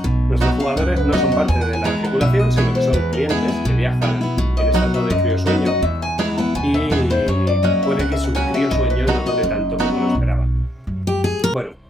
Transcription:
0.04 upright bass B1, steel-string acoustic guitar B2
0.40 steel-string acoustic guitar F#3 B3 D#4 F#4, five-string banjo B3 D#4 F#4
0.60 steel-string acoustic guitar D#4 F#4 F5
0.76 upright bass C#2, steel-string acoustic guitar F#2 F#5
0.96 steel-string acoustic guitar B4
1.12 upright bass D#2, steel-string acoustic guitar F#3 B3 D#4 F#4 D#5, five-string banjo B3 D#4 F#4
1.32 steel-string acoustic guitar F#5
1.48 steel-string acoustic guitar E2 G#5, upright bass E2
1.61 steel-string acoustic guitar F#5
1.73 steel-string acoustic guitar G#5
1.84 steel-string acoustic guitar E3 G#3 B3 E4 A#5, five-string banjo B3 E4 G#4
2.05 steel-string acoustic guitar F#5
2.20 upright bass B1, steel-string acoustic guitar B2 E5
2.39 steel-string acoustic guitar D#5
2.56 steel-string acoustic guitar E3 G#3 B3 E4 C#5, five-string banjo B3 E4 G#4
2.75 steel-string acoustic guitar C5
2.92 upright bass E2, steel-string acoustic guitar E2 B4
3.13 steel-string acoustic guitar A#4
3.29 steel-string acoustic guitar E3 G#3 B3 E4 G#4, five-string banjo B3 E4 G#4
3.48 steel-string acoustic guitar B3 E4 G#4
3.65 upright bass B1, steel-string acoustic guitar B2
4.01 steel-string acoustic guitar E3 G#3 B3 E4, five-string banjo B3 E4 G#4
4.21 steel-string acoustic guitar B3 E4
4.37 upright bass B1, steel-string acoustic guitar B2
4.57 steel-string acoustic guitar D#5
4.74 steel-string acoustic guitar F#3 B3 D#4 F#4 F#5, five-string banjo B3 D#4 F#4
4.94 steel-string acoustic guitar E5
5.10 upright bass F#2, steel-string acoustic guitar F#2 D#5
5.30 steel-string acoustic guitar F#4
5.46 steel-string acoustic guitar F#3 B3 D#4 F#4 B4, five-string banjo B3 D#4 F#4
5.65 steel-string acoustic guitar D#4 F#4 D#5
5.82 upright bass E2, steel-string acoustic guitar E2 E5
6.02 steel-string acoustic guitar G#5
6.18 steel-string acoustic guitar E3 G#3 B3 E4 A#5, five-string banjo B3 E4 G#4
6.38 steel-string acoustic guitar B3 E4 F#5
6.55 upright bass D#2, steel-string acoustic guitar B2 G#5
6.74 steel-string acoustic guitar E5
6.90 upright bass E2, steel-string acoustic guitar E3 G#3 B3 E4, five-string banjo B3 E4 G#4
7.10 steel-string acoustic guitar B3 E4 C5
7.26 upright bass F#2, steel-string acoustic guitar F#2 C#5
7.47 steel-string acoustic guitar D5
7.63 steel-string acoustic guitar F#3 A#3 C#4 F#4 D#5, five-string banjo C#4 F#4
7.83 steel-string acoustic guitar E5
7.99 upright bass C#2, steel-string acoustic guitar C#3 F#5
8.12 steel-string acoustic guitar E5
8.24 steel-string acoustic guitar F#5
8.35 steel-string acoustic guitar F#3 A#3 C#4 F#4 G#5, five-string banjo C#4 F#4
8.54 steel-string acoustic guitar C#4 F#4 E5
8.71 upright bass B1, steel-string acoustic guitar B2 D#5
8.90 steel-string acoustic guitar B4
9.07 steel-string acoustic guitar F#3 B3 D#4 F#4 A#4, five-string banjo B3 D#4 F#4
9.26 steel-string acoustic guitar D#4 F#4 D#5
9.43 upright bass F#1, steel-string acoustic guitar F#2
9.79 steel-string acoustic guitar F#3 B3 D#4 F#4, five-string banjo B3 D#4 F#4
10.15 upright bass B1
10.87 upright bass F#2
11.07 steel-string acoustic guitar G4
11.24 steel-string acoustic guitar G#4
11.44 steel-string acoustic guitar A#4

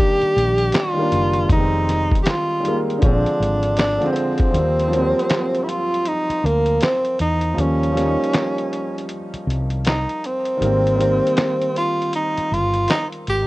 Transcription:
Already playing: felt piano D#3 G3 A#3 D4 D5, tenor saxophone G4
0.22 muted fretless electric bass stroke, closed hi-hat
0.36 fretless electric bass A#1, closed hi-hat
0.58 closed hi-hat
0.72 snare, clap, closed hi-hat
0.76 tenor saxophone F4
0.94 felt piano D#3 G3
0.99 felt piano A#3 D4
1.12 fretless electric bass F#1, closed hi-hat
1.33 closed hi-hat
1.46 fretless electric bass F1, felt piano D#3 G3, kick
1.50 felt piano G#3 B3, tenor saxophone D#4, closed hi-hat
1.60 felt piano C4
1.89 snare, closed hi-hat
2.12 kick, closed hi-hat
2.23 tenor saxophone G4, snare, clap, closed hi-hat
2.29 tenor saxophone F4
2.60 felt piano D#3 G3
2.65 felt piano G#3 A#3, closed hi-hat
2.90 closed hi-hat
2.98 felt piano D3 F3, closed hi-hat
3.03 fretless electric bass A#1, felt piano G#3 C4, tenor saxophone D4, kick
3.26 muted fretless electric bass stroke, closed hi-hat
3.40 fretless electric bass G#1, closed hi-hat
3.63 closed hi-hat
3.77 tenor saxophone D4, snare, clap, closed hi-hat
3.98 felt piano D3 F3, closed hi-hat
4.03 felt piano G#3 C4
4.12 tenor saxophone B3, closed hi-hat
4.17 tenor saxophone C4
4.38 kick, closed hi-hat
4.50 fretless electric bass D#2, felt piano F3 G3, closed hi-hat
4.55 felt piano A#3 C4
4.79 closed hi-hat
4.88 felt piano F3 F#3
4.93 felt piano A#3 C4, closed hi-hat
4.97 felt piano G3
5.19 closed hi-hat
5.29 snare, clap, closed hi-hat
5.55 closed hi-hat
5.64 tenor saxophone E4
5.68 tenor saxophone F4, closed hi-hat
5.94 closed hi-hat
6.05 tenor saxophone D#4, closed hi-hat
6.30 muted fretless electric bass stroke, closed hi-hat
6.44 fretless electric bass D2, tenor saxophone A#3, closed hi-hat
6.66 closed hi-hat
6.81 tenor saxophone C4, snare, clap, closed hi-hat
7.05 closed hi-hat
7.19 fretless electric bass E2, tenor saxophone D#4, closed hi-hat
7.41 closed hi-hat
7.54 fretless electric bass D#2, felt piano F3 G3
7.58 felt piano A#3 C#4, tenor saxophone C#4, closed hi-hat
7.83 closed hi-hat
7.92 felt piano F3 G3
7.96 felt piano A#3 C#4, snare, closed hi-hat
8.06 felt piano D#4
8.24 closed hi-hat
8.33 snare, clap, closed hi-hat
8.58 closed hi-hat
8.73 closed hi-hat
8.98 closed hi-hat
9.09 closed hi-hat
9.34 muted fretless electric bass stroke, closed hi-hat
9.47 fretless electric bass C2, closed hi-hat
9.70 closed hi-hat
9.85 tenor saxophone D#4, snare, clap, closed hi-hat
10.09 closed hi-hat
10.24 tenor saxophone C4, closed hi-hat
10.45 closed hi-hat
10.57 felt piano D#3 G3
10.61 fretless electric bass G#1, felt piano A#3 C4, closed hi-hat
10.87 closed hi-hat
10.95 felt piano D#3 G3
11.00 felt piano A#3 C4, closed hi-hat
11.27 closed hi-hat
11.37 snare, clap, closed hi-hat
11.62 closed hi-hat
11.76 tenor saxophone F4, closed hi-hat
12.02 closed hi-hat
12.13 tenor saxophone D#4, closed hi-hat
12.37 muted fretless electric bass stroke, closed hi-hat
12.52 fretless electric bass G1, tenor saxophone F4, closed hi-hat
12.74 closed hi-hat
12.88 tenor saxophone D#4, snare, clap, closed hi-hat
13.12 closed hi-hat
13.27 fretless electric bass G#1, tenor saxophone G4, closed hi-hat

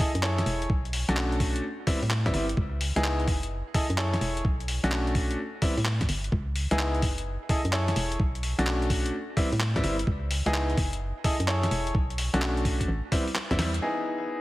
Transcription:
0.15 fm bass F#2, closed hi-hat
0.23 grand piano E4 G#4 A4 C#5, clap
0.38 snare, closed hi-hat
0.46 fm bass E1, open hi-hat
0.62 closed hi-hat
0.70 fm bass B1, kick
0.85 closed hi-hat
0.93 open hi-hat
1.09 fm bass B1, grand piano A3 C#4 D4 F#4, snare, closed hi-hat
1.17 clap
1.32 closed hi-hat
1.40 kick, open hi-hat
1.56 closed hi-hat
1.87 grand piano G3 B3 C4 E4, kick, open hi-hat
2.02 fm bass A2, open hi-hat
2.10 clap
2.26 grand piano G3 B3 C4 E4, kick, snare, closed hi-hat
2.34 fm bass G1, grand piano G3 B3 C4 E4, open hi-hat
2.49 closed hi-hat
2.57 fm bass C#2, kick
2.81 open hi-hat
2.96 fm bass C#2, grand piano B3 D#4 E4 G#4, snare, closed hi-hat
3.04 clap
3.20 closed hi-hat
3.27 fm bass F#1, kick, open hi-hat
3.43 closed hi-hat
3.74 grand piano E4 G#4 A4 D#5, kick, open hi-hat
3.90 fm bass F#2, closed hi-hat
3.98 grand piano E4 G#4 A4 C#5, clap
4.14 snare, closed hi-hat
4.21 fm bass E1, open hi-hat
4.37 closed hi-hat
4.45 fm bass B1, kick
4.60 closed hi-hat
4.68 open hi-hat
4.84 fm bass B1, grand piano A3 C#4 D4 F#4, snare, closed hi-hat
4.92 clap
5.07 closed hi-hat
5.15 kick, open hi-hat
5.31 closed hi-hat
5.62 grand piano G3 B3 C4 E4, kick, open hi-hat
5.77 fm bass A2, open hi-hat
5.85 clap
6.01 kick, snare, closed hi-hat
6.09 fm bass G1, open hi-hat
6.24 closed hi-hat
6.32 fm bass C#2, kick
6.56 open hi-hat
6.71 fm bass C#2, grand piano B3 D#4 E4 G#4, snare, closed hi-hat
6.79 clap
6.95 closed hi-hat
7.02 fm bass F#1, kick, open hi-hat
7.18 closed hi-hat
7.49 grand piano E4 G#4 A4 D#5, kick, open hi-hat
7.65 fm bass F#2, closed hi-hat
7.73 grand piano E4 G#4 A4 C#5, clap
7.88 snare, closed hi-hat
7.96 fm bass E1, open hi-hat
8.12 closed hi-hat
8.20 fm bass B1, kick
8.35 closed hi-hat
8.43 open hi-hat
8.59 fm bass B1, grand piano A3 C#4 D4 F#4, snare, closed hi-hat
8.67 clap
8.82 closed hi-hat
8.90 kick, open hi-hat
9.06 closed hi-hat
9.37 grand piano G3 B3 C4 E4, kick, open hi-hat
9.52 fm bass A2, open hi-hat
9.60 clap
9.76 grand piano G3 B3 C4 E4, kick, snare, closed hi-hat
9.84 fm bass G1, grand piano G3 B3 C4 E4, open hi-hat
9.99 closed hi-hat
10.07 fm bass C#2, kick
10.31 open hi-hat
10.46 fm bass C#2, grand piano B3 D#4 E4 G#4, snare, closed hi-hat
10.54 clap
10.70 closed hi-hat
10.77 fm bass F#1, kick, open hi-hat
10.93 closed hi-hat
11.24 grand piano E4 G#4 A4 D#5, kick, open hi-hat
11.40 fm bass F#2, closed hi-hat
11.48 grand piano E4 G#4 A4 C#5, clap
11.63 snare, closed hi-hat
11.71 fm bass E1, open hi-hat
11.87 closed hi-hat
11.95 fm bass B1, kick
12.10 closed hi-hat
12.18 open hi-hat
12.34 fm bass B1, grand piano A3 C#4 D4 F#4, snare, closed hi-hat
12.42 clap
12.57 closed hi-hat
12.65 kick, open hi-hat
12.81 kick, closed hi-hat
12.88 fm bass A1
13.12 grand piano G3 B3 C4 E4, kick, open hi-hat
13.28 open hi-hat
13.35 clap
13.51 fm bass E2, grand piano G3 B3 C4 E4, kick, snare, closed hi-hat
13.59 grand piano G3 B3 C4 E4, snare, open hi-hat
13.74 closed hi-hat
13.82 grand piano B3 D#4 E4 G#4

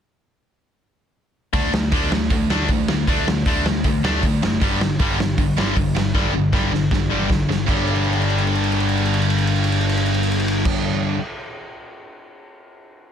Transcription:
1.53 picked electric bass D2, overdriven electric guitar D3 A3 D4, kick, open hi-hat
1.73 picked electric bass D2, overdriven electric guitar D3 A3, snare
1.92 picked electric bass D2, overdriven electric guitar D3 A3 D4, kick, open hi-hat
2.12 overdriven electric guitar D3 A3, snare
2.30 picked electric bass D2, overdriven electric guitar D3 A3, kick, open hi-hat
2.50 overdriven electric guitar D3 A3 D4, snare
2.68 picked electric bass D2, overdriven electric guitar D3 A3, kick, open hi-hat
2.88 overdriven electric guitar D3 A3, snare
3.07 picked electric bass D2, overdriven electric guitar D3 A3 D4, kick, open hi-hat
3.27 overdriven electric guitar D3 A3, snare
3.46 picked electric bass D2, overdriven electric guitar D3 A3 D4, kick, open hi-hat
3.65 picked electric bass D2, overdriven electric guitar D3 A3, snare
3.84 picked electric bass D2, overdriven electric guitar D3 A3, kick, open hi-hat
4.04 picked electric bass D2, overdriven electric guitar D3 A3 D4, snare
4.23 picked electric bass D2, overdriven electric guitar D3 A3, kick, open hi-hat
4.43 picked electric bass F#1, overdriven electric guitar D3 A3, snare
4.61 picked electric bass G1, overdriven electric guitar G2 D3 G3, kick, open hi-hat
4.81 picked electric bass G1, overdriven electric guitar G2 D3, snare
5.00 picked electric bass G1, overdriven electric guitar G2 D3 G3, kick, open hi-hat
5.20 overdriven electric guitar G2 D3, snare
5.38 picked electric bass G1, overdriven electric guitar G2 D3, kick, open hi-hat
5.58 overdriven electric guitar G2 D3 G3, snare
5.76 picked electric bass G1, overdriven electric guitar G2 D3, kick, open hi-hat
5.96 overdriven electric guitar G2 D3, snare
6.14 picked electric bass G1, overdriven electric guitar G2 D3 G3, kick, snare
6.34 overdriven electric guitar G2 D3
6.52 picked electric bass G1, overdriven electric guitar G2 D3 G3, kick, snare
6.72 picked electric bass G1, overdriven electric guitar G2 D3, snare
6.91 picked electric bass G1, overdriven electric guitar G2 D3, kick, snare
7.10 picked electric bass G1, overdriven electric guitar G2 D3 G3
7.29 picked electric bass G1, overdriven electric guitar G2 D3, kick, snare
7.49 picked electric bass G1, overdriven electric guitar G2 D3, snare
7.67 picked electric bass G1, overdriven electric guitar G2 D3 G3, kick, crash
7.87 crash
7.96 ride
8.05 crash
8.13 ride
8.22 crash
8.30 ride
8.38 crash
8.47 ride
8.55 crash
8.64 ride
8.72 crash
8.80 ride
8.89 crash
8.97 ride
9.06 crash
9.14 ride
9.22 crash
9.30 ride
9.38 crash
9.47 ride
9.56 crash
9.64 ride
9.72 crash
9.81 ride
9.89 crash
9.97 ride
10.06 crash
10.14 ride
10.23 crash
10.32 ride
10.40 crash
10.48 ride
10.65 kick, crash

